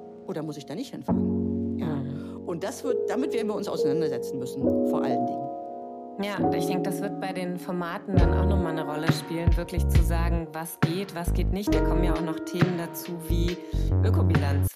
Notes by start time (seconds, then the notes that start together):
Already playing: F3 A#3 C#4 G#4 F#5
1.08 F#2 A#3 C#4
1.14 F4 G#4
2.84 A#4
2.90 G#4
3.79 A#4
4.61 B3 D#4
4.66 F4 G#4 C#5
5.11 F5
6.38 E3 C#4 D4
6.43 F#4 G#4 F#5
8.14 D#2 C#4 F4, kick
8.18 F#4 A#4, closed hi-hat
9.07 finger snap, snare, closed hi-hat
9.47 kick
9.52 closed hi-hat
9.77 C#2
9.95 A#1, kick, closed hi-hat
10.82 finger snap, snare, closed hi-hat
11.27 G#1
11.67 F#1 D#4 E4
11.72 G#4 A#4, closed hi-hat
12.16 closed hi-hat
12.60 finger snap, snare, closed hi-hat
13.05 closed hi-hat
13.29 G#1
13.48 closed hi-hat
13.73 F#1
13.91 F#2
14.35 F#2, finger snap, snare, closed hi-hat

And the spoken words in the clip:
oder muss ich da nicht hinfahren? Ja. Mhm. Und das wird, damit werden wir uns auseinandersetzen müssen, vor allen Dingen. Ja, ich denke, das wird bei den Formaten dann auch nochmal eine Rolle spielen, wirklich zu sagen, was geht, was geht nicht. Da kommen ja auch noch Themen dazu wie Ökobilanz.